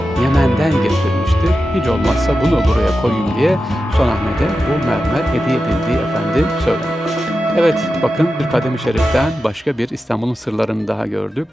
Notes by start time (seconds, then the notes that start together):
Already playing: A2 F#3
0.00 A4
0.15 E2 A2 F#3 C#4 F#4 G4 A4 B4 C#5, closed hi-hat
0.34 G2 A2 E3 B4, kick, closed hi-hat
0.70 G2 A2 E3 B4, closed hi-hat
0.89 F#2 A2 F#3, snare, closed hi-hat
0.93 C#5
1.27 F#2 A2 F#3, kick, closed hi-hat
1.31 C#5
1.46 E1 E2 B2 E5, kick, closed hi-hat
1.84 E1 E2 B2, closed hi-hat
2.03 B1 E2 C#3 D4 E4 F#4 G#4 C#5, snare, closed hi-hat
2.43 A1 E2 C#3, closed hi-hat
2.63 B1 B2 F#3 D#5, kick, snare
2.86 snare
3.05 A2 B2 F#3, high tom
3.12 C#5
3.26 G#2 B2 G#3, mid tom
3.49 mid tom
3.70 G#2 B2 G#3, floor tom
3.91 E1 E3 D4 E4 F#4 G#4 A4 C#5 E5, kick, crash
3.95 C#5
4.37 B4, kick, crash
4.49 crash
4.59 G4, kick, crash
4.82 B4, crash
5.04 B4, kick, crash
5.16 crash
5.26 G4, kick, crash
5.49 B4, crash
5.71 B4, kick, crash
5.83 crash
5.93 G4, kick, crash
6.16 B4, crash
6.38 B4, kick, crash
6.50 crash
6.60 G4, kick, crash
6.83 B4, crash
7.06 E5, snare
7.17 snare
7.27 high tom
7.50 high tom
7.72 high tom
7.83 mid tom
7.94 mid tom
8.17 mid tom
8.40 mid tom
8.51 mid tom
8.62 floor tom
8.84 floor tom
8.95 E1 E3 D4 E4 F#4 G#4 E5, kick, snare, crash
8.99 A4 C#5 E5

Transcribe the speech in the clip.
Yemen'den getirilmiştir. Hiç olmazsa bunu buraya koyayım diye Son Ahmet'e bu mermer hediye edildiği efendim söylenir. Evet bakın bir Kademi Şerif'ten başka bir İstanbul'un sırlarını daha gördük.